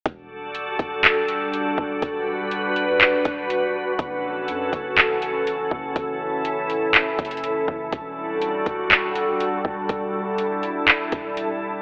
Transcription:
0.06 0.76 E1 loud
0.06 3.95 G3 medium
0.06 3.95 D4 medium
0.06 5.92 F#4 medium
0.06 2.01 A4 medium
0.06 kick loud
0.06 closed hi-hat medium
0.55 closed hi-hat medium
0.79 1.74 E1 loud
0.79 kick medium
0.79 closed hi-hat medium
1.04 clap loud
1.04 closed hi-hat medium
1.28 closed hi-hat medium
1.54 closed hi-hat medium
1.78 2.01 E1 loud
1.78 kick loud
2.02 3.21 E1 loud
2.02 3.97 B4 medium
2.02 kick loud
2.02 closed hi-hat medium
2.51 closed hi-hat medium
2.76 closed hi-hat medium
3.01 clap loud
3.01 closed hi-hat medium
3.25 3.96 E1 loud
3.25 kick loud
3.25 closed hi-hat medium
3.50 closed hi-hat medium
3.99 4.50 F#1 loud
3.99 7.88 E3 medium
3.99 7.89 C#4 medium
3.99 7.89 A4 medium
3.99 kick loud
3.99 closed hi-hat medium
4.48 4.72 F#2 loud
4.48 closed hi-hat medium
4.73 5.67 F#1 loud
4.73 kick medium
4.73 closed hi-hat medium
4.97 clap loud
4.97 closed hi-hat medium
5.22 closed hi-hat medium
5.47 closed hi-hat medium
5.71 5.95 F#1 loud
5.71 kick medium
5.96 7.15 F#1 loud
5.96 7.91 E4 medium
5.96 kick loud
5.96 closed hi-hat medium
6.45 closed hi-hat medium
6.70 closed hi-hat medium
6.94 clap loud
6.94 closed hi-hat medium
7.19 7.66 F#1 loud
7.19 kick loud
7.19 closed hi-hat medium
7.25 closed hi-hat medium
7.31 closed hi-hat medium
7.37 closed hi-hat medium
7.44 closed hi-hat medium
7.68 7.92 F#1 loud
7.68 kick medium
7.92 8.63 E1 loud
7.92 11.81 G3 medium
7.92 11.81 D4 medium
7.92 9.87 F#4 medium
7.92 11.81 A4 medium
7.92 kick loud
7.92 closed hi-hat medium
8.42 closed hi-hat medium
8.66 9.61 E1 loud
8.66 kick medium
8.66 closed hi-hat medium
8.91 clap loud
8.91 closed hi-hat medium
9.15 closed hi-hat medium
9.40 closed hi-hat medium
9.65 9.88 E1 loud
9.65 kick medium
9.89 11.08 E1 loud
9.89 11.81 E4 medium
9.89 kick loud
9.89 closed hi-hat medium
10.38 closed hi-hat medium
10.63 closed hi-hat medium
10.88 clap loud
10.88 closed hi-hat medium
11.12 11.81 E1 loud
11.12 kick loud
11.12 closed hi-hat medium
11.37 closed hi-hat medium

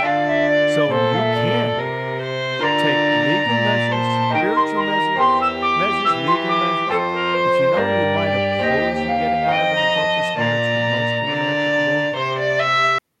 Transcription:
0.02 0.89 D3 medium
0.02 2.57 D4 soft
0.02 2.58 F4 soft
0.02 2.59 A4 soft
0.02 0.91 D5 medium
0.02 0.26 F5 medium
0.06 0.87 D3 soft
0.27 0.48 E5 medium
0.48 0.92 D5 medium
0.90 1.75 A#2 medium
0.90 1.73 A#2 soft
0.90 1.80 A4 medium
0.90 1.12 C5 medium
1.13 1.18 F5 medium
1.17 1.33 E5 medium
1.34 1.76 D5 medium
1.77 2.61 C3 medium
1.77 2.59 C3 soft
1.77 2.20 A#4 medium
2.21 2.65 C5 medium
2.59 3.47 D3 medium
2.59 4.28 F4 medium
2.59 4.29 A#4 medium
2.59 3.87 A#5 medium
2.63 3.45 D3 medium
2.63 3.48 D5 medium
3.48 4.35 A#2 medium
3.48 4.30 A#2 soft
3.48 3.93 D5 medium
3.91 4.34 C5 medium
3.91 4.33 A5 medium
4.30 5.19 D#3 medium
4.30 5.15 D#4 soft
4.30 5.15 G4 soft
4.30 5.16 A#4 soft
4.30 4.40 G5 medium
4.34 5.16 D#3 soft
4.34 5.21 A#4 medium
4.56 4.62 C6 medium
4.76 4.81 C6 medium
4.80 5.18 A#5 medium
5.16 6.03 E2 medium
5.16 6.85 C4 soft
5.16 6.86 G4 medium
5.16 6.92 G4 medium
5.16 6.86 A#4 soft
5.16 5.40 C6 medium
5.20 6.01 E2 medium
5.41 5.47 E6 medium
5.62 6.04 D6 medium
6.05 6.89 E3 medium
6.05 6.87 E3 medium
6.05 6.11 E6 medium
6.27 6.33 C6 medium
6.48 6.90 D6 medium
6.87 7.72 C4 soft
6.87 7.73 F4 soft
6.87 7.74 A4 soft
6.87 6.96 A4 medium
6.87 7.78 C5 medium
6.91 7.78 F2 medium
6.91 7.73 F2 medium
7.13 7.35 A#4 medium
7.34 7.79 C5 medium
7.73 8.62 G2 medium
7.73 8.59 A#3 medium
7.73 8.59 D4 soft
7.73 8.60 G4 medium
7.77 8.60 G2 medium
7.77 8.19 A#4 medium
7.77 8.64 D5 medium
8.20 9.48 G4 medium
8.59 9.49 D#2 medium
8.59 9.46 C4 soft
8.59 9.47 G4 soft
8.59 8.88 D#5 medium
8.64 9.47 D#2 soft
9.08 9.53 F5 medium
9.47 10.34 C4 soft
9.47 10.35 D#4 soft
9.47 10.36 F4 soft
9.51 10.37 F2 medium
9.51 10.35 F2 soft
9.51 10.37 D#5 medium
9.51 9.73 G5 medium
9.75 9.94 A#5 medium
9.95 10.41 A5 medium
10.35 11.25 A#2 medium
10.35 12.98 A#3 soft
10.35 12.99 D4 soft
10.35 12.99 F4 soft
10.39 11.23 A#2 medium
10.39 11.17 D5 medium
10.39 12.16 A#5 medium
11.27 12.14 D3 medium
11.27 12.12 D3 soft
11.27 12.11 D5 medium
12.15 12.99 C3 medium
12.15 12.99 C3 soft
12.15 12.36 C5 medium
12.39 12.61 D5 medium
12.60 12.99 E5 medium

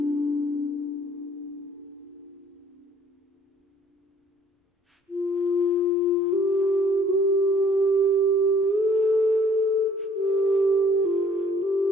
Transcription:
0.00 0.66 D4 medium
5.09 6.34 F4 medium
6.33 7.05 G4 medium
7.06 8.65 G4 medium
8.64 9.87 A4 medium
10.14 11.07 G4 medium
11.05 11.64 F4 medium
11.63 11.91 G4 medium

